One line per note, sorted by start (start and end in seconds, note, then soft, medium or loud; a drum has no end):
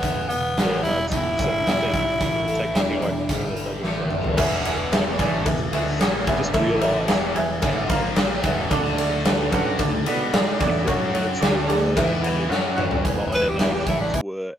0.00 0.28 E1 medium
0.00 0.29 E2 medium
0.00 0.29 B2 medium
0.00 0.30 E3 medium
0.00 0.28 B3 medium
0.00 kick medium
0.00 closed hi-hat medium
0.28 0.56 E1 medium
0.28 0.52 E2 medium
0.28 0.52 B2 medium
0.28 0.85 B3 medium
0.28 closed hi-hat medium
0.57 0.83 A1 medium
0.57 0.84 A2 medium
0.57 0.84 E3 medium
0.57 0.84 A3 medium
0.57 snare loud
0.57 closed hi-hat medium
0.83 1.09 E1 medium
0.83 1.06 E2 medium
0.83 1.07 B2 medium
0.83 1.08 E4 loud
0.83 closed hi-hat medium
0.98 snare soft
1.08 1.37 E1 medium
1.08 1.38 E2 medium
1.08 1.38 B2 medium
1.08 1.38 E3 medium
1.08 3.78 E4 medium
1.08 kick medium
1.08 closed hi-hat medium
1.39 1.65 G1 medium
1.39 1.65 G2 medium
1.39 1.66 D3 medium
1.39 1.66 G3 loud
1.39 kick loud
1.39 closed hi-hat medium
1.65 1.91 E1 medium
1.65 1.88 E2 medium
1.65 1.88 B2 medium
1.65 snare medium
1.65 closed hi-hat medium
1.93 2.19 B1 medium
1.93 2.20 B2 medium
1.93 2.20 F#3 medium
1.93 2.20 B3 medium
1.93 2.08 E5 medium
1.93 kick medium
1.93 closed hi-hat medium
2.09 2.21 D5 medium
2.20 2.71 A1 medium
2.20 2.74 A2 medium
2.20 2.74 E3 medium
2.20 2.75 A3 medium
2.20 2.34 B4 medium
2.20 kick medium
2.20 closed hi-hat medium
2.35 2.48 A#4 medium
2.48 2.61 A4 medium
2.48 closed hi-hat medium
2.62 2.75 E4 medium
2.73 2.99 E1 medium
2.73 3.02 E2 medium
2.73 3.02 B2 medium
2.73 3.02 E3 loud
2.73 3.01 D4 medium
2.73 snare loud
2.73 closed hi-hat medium
3.01 3.27 E1 medium
3.01 3.25 E2 medium
3.01 3.25 B2 medium
3.01 3.29 D4 medium
3.01 closed hi-hat soft
3.16 snare soft
3.29 3.80 G1 medium
3.29 3.83 G2 medium
3.29 3.82 D3 medium
3.29 3.82 G3 medium
3.29 kick medium
3.29 closed hi-hat medium
3.57 closed hi-hat medium
3.83 4.34 A1 medium
3.83 4.37 A2 medium
3.83 4.37 E3 medium
3.83 4.37 A3 medium
3.83 snare soft
3.97 high tom medium
4.10 mid tom medium
4.24 floor tom medium
4.37 5.15 E1 medium
4.37 5.18 E2 medium
4.37 5.17 B2 loud
4.37 5.17 E3 loud
4.37 4.59 G#4 loud
4.37 4.59 B4 loud
4.37 4.60 E5 loud
4.37 kick loud
4.37 crash loud
4.37 cowbell medium
4.53 snare soft
4.65 4.87 G#4 medium
4.65 4.87 B4 medium
4.65 4.87 E5 loud
4.65 ride medium
4.92 5.14 G#4 medium
4.92 5.14 B4 medium
4.92 5.14 E5 loud
4.92 snare loud
4.92 ride medium
4.92 cowbell medium
5.17 5.44 A1 medium
5.17 5.45 A2 loud
5.17 5.45 E3 loud
5.17 5.45 A3 loud
5.17 5.41 G#4 loud
5.17 5.41 B4 medium
5.17 5.41 D5 loud
5.17 kick loud
5.17 ride medium
5.45 5.71 E1 medium
5.45 5.68 E2 medium
5.45 5.68 B2 medium
5.45 5.67 G#4 medium
5.45 5.68 B4 medium
5.45 5.68 E5 medium
5.45 kick loud
5.45 ride loud
5.45 cowbell medium
5.72 5.98 D2 medium
5.72 5.99 D3 medium
5.72 5.99 A3 medium
5.72 6.00 D4 medium
5.72 5.95 G#4 medium
5.72 5.95 B4 medium
5.72 5.95 E5 medium
5.72 ride medium
5.99 6.26 A#1 medium
5.99 6.26 A#2 medium
5.99 6.26 F3 medium
5.99 6.27 A#3 loud
5.99 6.22 G#4 medium
5.99 6.22 B4 medium
5.99 6.23 F#5 medium
5.99 snare loud
5.99 ride medium
5.99 cowbell medium
6.26 6.52 G1 medium
6.26 6.53 G2 medium
6.26 6.53 D3 loud
6.26 6.54 G3 loud
6.26 6.49 G#4 loud
6.26 6.49 B4 medium
6.26 6.49 E5 loud
6.26 kick loud
6.26 ride medium
6.54 7.05 A1 medium
6.54 7.07 A2 medium
6.54 7.08 E3 loud
6.54 7.08 A3 loud
6.54 6.76 E4 loud
6.54 6.76 A4 loud
6.54 6.76 E5 loud
6.54 kick loud
6.54 ride medium
6.54 cowbell medium
6.81 7.03 E4 medium
6.81 7.03 A4 medium
6.81 7.03 E5 loud
6.81 ride medium
7.08 7.34 E1 medium
7.08 7.35 E2 medium
7.08 7.35 B2 loud
7.08 7.35 E3 loud
7.08 7.30 G#4 medium
7.08 7.30 B4 medium
7.08 7.31 E5 loud
7.08 snare loud
7.08 ride loud
7.08 cowbell medium
7.35 7.62 E1 medium
7.35 7.58 E2 medium
7.35 7.58 B2 medium
7.35 7.57 G#4 loud
7.35 7.57 B4 loud
7.35 7.58 E5 loud
7.35 ride medium
7.62 7.88 G1 medium
7.62 7.89 G2 medium
7.62 7.90 D3 medium
7.62 7.90 G3 loud
7.62 7.84 G#4 medium
7.62 7.84 B4 medium
7.62 7.85 E5 medium
7.62 kick loud
7.62 ride loud
7.62 cowbell medium
7.89 8.40 A#1 medium
7.89 8.43 A#2 loud
7.89 8.44 F3 medium
7.89 8.44 A#3 loud
7.89 8.33 F4 medium
7.89 8.33 A#4 medium
7.89 8.33 F5 loud
7.89 kick loud
7.89 ride medium
8.16 snare loud
8.16 ride loud
8.16 cowbell medium
8.44 8.69 E1 loud
8.44 8.70 E2 medium
8.44 8.71 B2 medium
8.44 8.71 E3 loud
8.44 8.66 G#4 medium
8.44 8.66 B4 medium
8.44 8.66 E5 loud
8.44 kick loud
8.44 ride medium
8.71 9.48 D2 loud
8.71 9.52 D3 loud
8.71 9.52 A3 loud
8.71 8.93 D4 loud
8.71 9.53 D4 loud
8.71 8.93 A4 loud
8.71 8.93 D5 loud
8.71 kick loud
8.71 ride loud
8.71 cowbell medium
8.85 snare soft
8.98 9.20 D4 loud
8.98 9.20 A4 medium
8.98 9.20 D5 loud
8.98 ride medium
9.25 9.47 D4 medium
9.25 9.47 A4 medium
9.25 9.47 B4 loud
9.25 snare loud
9.25 ride loud
9.25 cowbell medium
9.52 9.78 F#2 medium
9.52 9.78 F#3 loud
9.52 9.79 C#4 loud
9.52 9.74 D4 loud
9.52 9.79 F#4 loud
9.52 9.74 A4 loud
9.52 9.74 B4 loud
9.52 kick loud
9.52 ride medium
9.79 10.04 D2 medium
9.79 10.01 D3 medium
9.79 10.02 A3 medium
9.79 10.01 D4 medium
9.79 10.01 A4 medium
9.79 10.01 D5 medium
9.79 kick loud
9.79 ride loud
9.79 cowbell medium
10.06 10.32 B2 medium
10.06 10.33 B3 loud
10.06 10.28 D4 medium
10.06 10.33 F#4 medium
10.06 10.28 A4 medium
10.06 10.33 B4 loud
10.06 10.29 D5 medium
10.06 ride medium
10.33 10.59 G#2 medium
10.33 10.60 G#3 medium
10.33 10.55 D4 medium
10.33 10.60 D#4 medium
10.33 10.61 G#4 medium
10.33 10.55 A4 medium
10.33 10.55 D5 loud
10.33 snare loud
10.33 ride medium
10.33 cowbell medium
10.60 10.86 E2 medium
10.60 10.87 E3 medium
10.60 10.87 B3 loud
10.60 10.82 D4 loud
10.60 10.88 E4 medium
10.60 10.82 A4 loud
10.60 10.83 D5 loud
10.60 kick loud
10.60 ride medium
10.87 11.38 F#2 loud
10.87 11.41 F#3 medium
10.87 11.09 C#4 loud
10.87 11.42 C#4 loud
10.87 11.09 F#4 loud
10.87 11.42 F#4 loud
10.87 11.09 C#5 loud
10.87 kick loud
10.87 ride medium
10.87 cowbell medium
11.13 11.36 C#4 medium
11.13 11.36 F#4 medium
11.13 11.36 C#5 loud
11.13 ride medium
11.40 11.67 D2 medium
11.40 11.68 D3 loud
11.40 11.68 A3 medium
11.40 11.63 D4 medium
11.40 11.69 D4 loud
11.40 11.63 A4 medium
11.40 11.63 D5 loud
11.40 snare loud
11.40 ride medium
11.40 cowbell medium
11.67 11.94 D2 medium
11.67 11.91 D3 medium
11.67 11.91 A3 medium
11.67 11.90 D4 loud
11.67 11.90 A4 loud
11.67 11.91 D5 loud
11.67 ride medium
11.95 12.47 E2 medium
11.95 12.50 E3 medium
11.95 12.51 B3 medium
11.95 12.18 E4 medium
11.95 12.51 E4 loud
11.95 12.18 B4 medium
11.95 12.18 E5 medium
11.95 kick loud
11.95 ride loud
11.95 cowbell medium
12.21 12.44 E4 medium
12.21 12.45 B4 medium
12.21 12.45 F#5 medium
12.21 ride medium
12.49 13.01 F#2 medium
12.49 13.04 F#3 medium
12.49 13.04 C#4 medium
12.49 12.72 F#4 medium
12.49 13.05 F#4 medium
12.49 12.72 C#5 medium
12.49 12.72 F#5 medium
12.49 snare medium
12.49 cowbell medium
12.75 12.98 F#4 loud
12.75 12.99 C#5 loud
12.75 12.99 F#5 loud
12.75 mid tom medium
12.91 floor tom medium
13.03 13.83 E1 medium
13.03 13.86 E2 medium
13.03 13.85 B2 loud
13.03 13.84 E3 medium
13.03 13.26 E4 medium
13.03 13.26 G#4 medium
13.03 13.26 B4 loud
13.03 kick loud
13.03 closed hi-hat medium
13.31 13.53 E4 medium
13.31 13.53 G#4 medium
13.31 13.54 B4 medium
13.31 13.50 B4 medium
13.31 closed hi-hat medium
13.48 13.59 G4 medium
13.58 13.81 E4 medium
13.58 13.73 E4 medium
13.58 13.81 G#4 medium
13.58 13.81 B4 medium
13.58 snare loud
13.58 closed hi-hat medium
13.71 13.85 G4 medium
13.85 14.12 A1 medium
13.85 14.12 A2 medium
13.85 14.13 E3 medium
13.85 14.13 A3 loud
13.85 14.08 E4 medium
13.85 14.00 E4 medium
13.85 14.08 G#4 medium
13.85 14.08 B4 medium
13.85 kick medium
13.85 closed hi-hat medium
14.01 14.16 D4 medium
14.13 14.21 E1 medium
14.13 14.21 E2 soft
14.13 14.21 B2 medium
14.13 14.21 E4 medium
14.13 14.21 G#4 medium
14.13 14.21 B4 medium
14.13 kick medium
14.13 closed hi-hat medium